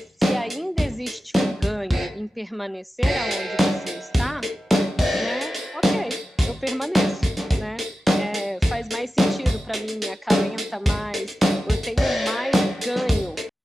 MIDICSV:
0, 0, Header, 1, 2, 480
1, 0, Start_track
1, 0, Tempo, 559701
1, 668, Time_signature, 4, 2, 24, 8
1, 11572, End_track
2, 0, Start_track
2, 0, Title_t, "Drums"
2, 184, Note_on_c, 9, 42, 81
2, 188, Note_on_c, 9, 38, 106
2, 195, Note_on_c, 9, 54, 86
2, 270, Note_off_c, 9, 42, 0
2, 273, Note_off_c, 9, 38, 0
2, 281, Note_off_c, 9, 54, 0
2, 431, Note_on_c, 9, 42, 62
2, 517, Note_off_c, 9, 42, 0
2, 669, Note_on_c, 9, 36, 97
2, 669, Note_on_c, 9, 42, 83
2, 754, Note_off_c, 9, 42, 0
2, 755, Note_off_c, 9, 36, 0
2, 912, Note_on_c, 9, 42, 63
2, 998, Note_off_c, 9, 42, 0
2, 1153, Note_on_c, 9, 42, 80
2, 1156, Note_on_c, 9, 38, 105
2, 1157, Note_on_c, 9, 54, 85
2, 1238, Note_off_c, 9, 42, 0
2, 1242, Note_off_c, 9, 38, 0
2, 1243, Note_off_c, 9, 54, 0
2, 1393, Note_on_c, 9, 36, 80
2, 1394, Note_on_c, 9, 42, 63
2, 1479, Note_off_c, 9, 36, 0
2, 1479, Note_off_c, 9, 42, 0
2, 1634, Note_on_c, 9, 36, 109
2, 1635, Note_on_c, 9, 49, 90
2, 1720, Note_off_c, 9, 36, 0
2, 1721, Note_off_c, 9, 49, 0
2, 2598, Note_on_c, 9, 36, 109
2, 2599, Note_on_c, 9, 49, 102
2, 2606, Note_on_c, 9, 54, 30
2, 2683, Note_off_c, 9, 36, 0
2, 2685, Note_off_c, 9, 49, 0
2, 2691, Note_off_c, 9, 54, 0
2, 2837, Note_on_c, 9, 54, 73
2, 2838, Note_on_c, 9, 42, 77
2, 2922, Note_off_c, 9, 54, 0
2, 2924, Note_off_c, 9, 42, 0
2, 3077, Note_on_c, 9, 42, 94
2, 3079, Note_on_c, 9, 54, 96
2, 3081, Note_on_c, 9, 38, 104
2, 3163, Note_off_c, 9, 42, 0
2, 3165, Note_off_c, 9, 54, 0
2, 3166, Note_off_c, 9, 38, 0
2, 3315, Note_on_c, 9, 42, 65
2, 3326, Note_on_c, 9, 54, 77
2, 3400, Note_off_c, 9, 42, 0
2, 3412, Note_off_c, 9, 54, 0
2, 3555, Note_on_c, 9, 42, 101
2, 3556, Note_on_c, 9, 36, 121
2, 3566, Note_on_c, 9, 54, 78
2, 3641, Note_off_c, 9, 42, 0
2, 3642, Note_off_c, 9, 36, 0
2, 3652, Note_off_c, 9, 54, 0
2, 3797, Note_on_c, 9, 42, 79
2, 3883, Note_off_c, 9, 42, 0
2, 4036, Note_on_c, 9, 42, 101
2, 4040, Note_on_c, 9, 38, 122
2, 4040, Note_on_c, 9, 54, 102
2, 4122, Note_off_c, 9, 42, 0
2, 4125, Note_off_c, 9, 38, 0
2, 4125, Note_off_c, 9, 54, 0
2, 4277, Note_on_c, 9, 57, 102
2, 4278, Note_on_c, 9, 36, 110
2, 4282, Note_on_c, 9, 54, 81
2, 4363, Note_off_c, 9, 57, 0
2, 4364, Note_off_c, 9, 36, 0
2, 4368, Note_off_c, 9, 54, 0
2, 4405, Note_on_c, 9, 38, 32
2, 4491, Note_off_c, 9, 38, 0
2, 4528, Note_on_c, 9, 54, 32
2, 4614, Note_off_c, 9, 54, 0
2, 4640, Note_on_c, 9, 42, 53
2, 4726, Note_off_c, 9, 42, 0
2, 4756, Note_on_c, 9, 42, 73
2, 4768, Note_on_c, 9, 54, 78
2, 4841, Note_off_c, 9, 42, 0
2, 4854, Note_off_c, 9, 54, 0
2, 5000, Note_on_c, 9, 42, 104
2, 5001, Note_on_c, 9, 54, 98
2, 5003, Note_on_c, 9, 38, 107
2, 5086, Note_off_c, 9, 42, 0
2, 5087, Note_off_c, 9, 54, 0
2, 5089, Note_off_c, 9, 38, 0
2, 5238, Note_on_c, 9, 42, 79
2, 5249, Note_on_c, 9, 54, 66
2, 5324, Note_off_c, 9, 42, 0
2, 5334, Note_off_c, 9, 54, 0
2, 5478, Note_on_c, 9, 36, 127
2, 5480, Note_on_c, 9, 42, 119
2, 5485, Note_on_c, 9, 54, 82
2, 5564, Note_off_c, 9, 36, 0
2, 5565, Note_off_c, 9, 42, 0
2, 5570, Note_off_c, 9, 54, 0
2, 5720, Note_on_c, 9, 42, 82
2, 5806, Note_off_c, 9, 42, 0
2, 5844, Note_on_c, 9, 42, 45
2, 5930, Note_off_c, 9, 42, 0
2, 5961, Note_on_c, 9, 42, 99
2, 5965, Note_on_c, 9, 38, 119
2, 5967, Note_on_c, 9, 54, 97
2, 6047, Note_off_c, 9, 42, 0
2, 6050, Note_off_c, 9, 38, 0
2, 6053, Note_off_c, 9, 54, 0
2, 6200, Note_on_c, 9, 36, 81
2, 6205, Note_on_c, 9, 42, 78
2, 6209, Note_on_c, 9, 54, 71
2, 6286, Note_off_c, 9, 36, 0
2, 6291, Note_off_c, 9, 42, 0
2, 6295, Note_off_c, 9, 54, 0
2, 6320, Note_on_c, 9, 42, 45
2, 6323, Note_on_c, 9, 38, 34
2, 6405, Note_off_c, 9, 42, 0
2, 6409, Note_off_c, 9, 38, 0
2, 6437, Note_on_c, 9, 42, 92
2, 6438, Note_on_c, 9, 36, 104
2, 6455, Note_on_c, 9, 54, 28
2, 6523, Note_off_c, 9, 42, 0
2, 6524, Note_off_c, 9, 36, 0
2, 6541, Note_off_c, 9, 54, 0
2, 6679, Note_on_c, 9, 42, 72
2, 6697, Note_on_c, 9, 54, 74
2, 6764, Note_off_c, 9, 42, 0
2, 6783, Note_off_c, 9, 54, 0
2, 6918, Note_on_c, 9, 42, 88
2, 6922, Note_on_c, 9, 38, 112
2, 6929, Note_on_c, 9, 54, 90
2, 7004, Note_off_c, 9, 42, 0
2, 7007, Note_off_c, 9, 38, 0
2, 7015, Note_off_c, 9, 54, 0
2, 7155, Note_on_c, 9, 42, 74
2, 7164, Note_on_c, 9, 54, 64
2, 7240, Note_off_c, 9, 42, 0
2, 7250, Note_off_c, 9, 54, 0
2, 7396, Note_on_c, 9, 36, 119
2, 7396, Note_on_c, 9, 42, 105
2, 7408, Note_on_c, 9, 54, 73
2, 7482, Note_off_c, 9, 36, 0
2, 7482, Note_off_c, 9, 42, 0
2, 7494, Note_off_c, 9, 54, 0
2, 7638, Note_on_c, 9, 42, 82
2, 7724, Note_off_c, 9, 42, 0
2, 7872, Note_on_c, 9, 42, 95
2, 7876, Note_on_c, 9, 38, 116
2, 7882, Note_on_c, 9, 54, 95
2, 7958, Note_off_c, 9, 42, 0
2, 7961, Note_off_c, 9, 38, 0
2, 7968, Note_off_c, 9, 54, 0
2, 8112, Note_on_c, 9, 42, 78
2, 8114, Note_on_c, 9, 36, 100
2, 8121, Note_on_c, 9, 54, 70
2, 8198, Note_off_c, 9, 42, 0
2, 8200, Note_off_c, 9, 36, 0
2, 8207, Note_off_c, 9, 54, 0
2, 8349, Note_on_c, 9, 42, 93
2, 8357, Note_on_c, 9, 54, 26
2, 8435, Note_off_c, 9, 42, 0
2, 8443, Note_off_c, 9, 54, 0
2, 8473, Note_on_c, 9, 42, 44
2, 8559, Note_off_c, 9, 42, 0
2, 8592, Note_on_c, 9, 42, 79
2, 8594, Note_on_c, 9, 54, 69
2, 8678, Note_off_c, 9, 42, 0
2, 8680, Note_off_c, 9, 54, 0
2, 8834, Note_on_c, 9, 42, 108
2, 8834, Note_on_c, 9, 54, 94
2, 8837, Note_on_c, 9, 38, 115
2, 8919, Note_off_c, 9, 42, 0
2, 8920, Note_off_c, 9, 54, 0
2, 8923, Note_off_c, 9, 38, 0
2, 9075, Note_on_c, 9, 42, 79
2, 9076, Note_on_c, 9, 54, 73
2, 9160, Note_off_c, 9, 42, 0
2, 9162, Note_off_c, 9, 54, 0
2, 9313, Note_on_c, 9, 36, 127
2, 9314, Note_on_c, 9, 42, 120
2, 9318, Note_on_c, 9, 54, 85
2, 9399, Note_off_c, 9, 36, 0
2, 9400, Note_off_c, 9, 42, 0
2, 9403, Note_off_c, 9, 54, 0
2, 9553, Note_on_c, 9, 42, 85
2, 9557, Note_on_c, 9, 54, 28
2, 9639, Note_off_c, 9, 42, 0
2, 9643, Note_off_c, 9, 54, 0
2, 9671, Note_on_c, 9, 42, 48
2, 9756, Note_off_c, 9, 42, 0
2, 9788, Note_on_c, 9, 42, 112
2, 9788, Note_on_c, 9, 54, 103
2, 9792, Note_on_c, 9, 38, 118
2, 9874, Note_off_c, 9, 42, 0
2, 9874, Note_off_c, 9, 54, 0
2, 9877, Note_off_c, 9, 38, 0
2, 10031, Note_on_c, 9, 36, 91
2, 10031, Note_on_c, 9, 42, 78
2, 10035, Note_on_c, 9, 54, 73
2, 10116, Note_off_c, 9, 36, 0
2, 10117, Note_off_c, 9, 42, 0
2, 10121, Note_off_c, 9, 54, 0
2, 10148, Note_on_c, 9, 42, 51
2, 10234, Note_off_c, 9, 42, 0
2, 10270, Note_on_c, 9, 36, 104
2, 10270, Note_on_c, 9, 57, 97
2, 10280, Note_on_c, 9, 54, 32
2, 10355, Note_off_c, 9, 57, 0
2, 10356, Note_off_c, 9, 36, 0
2, 10366, Note_off_c, 9, 54, 0
2, 10513, Note_on_c, 9, 42, 79
2, 10519, Note_on_c, 9, 54, 91
2, 10598, Note_off_c, 9, 42, 0
2, 10604, Note_off_c, 9, 54, 0
2, 10748, Note_on_c, 9, 42, 97
2, 10751, Note_on_c, 9, 38, 112
2, 10757, Note_on_c, 9, 54, 111
2, 10833, Note_off_c, 9, 42, 0
2, 10837, Note_off_c, 9, 38, 0
2, 10843, Note_off_c, 9, 54, 0
2, 10989, Note_on_c, 9, 42, 65
2, 10998, Note_on_c, 9, 54, 75
2, 11075, Note_off_c, 9, 42, 0
2, 11083, Note_off_c, 9, 54, 0
2, 11113, Note_on_c, 9, 38, 31
2, 11199, Note_off_c, 9, 38, 0
2, 11227, Note_on_c, 9, 42, 95
2, 11229, Note_on_c, 9, 36, 121
2, 11237, Note_on_c, 9, 54, 87
2, 11313, Note_off_c, 9, 42, 0
2, 11315, Note_off_c, 9, 36, 0
2, 11323, Note_off_c, 9, 54, 0
2, 11469, Note_on_c, 9, 42, 74
2, 11555, Note_off_c, 9, 42, 0
2, 11572, End_track
0, 0, End_of_file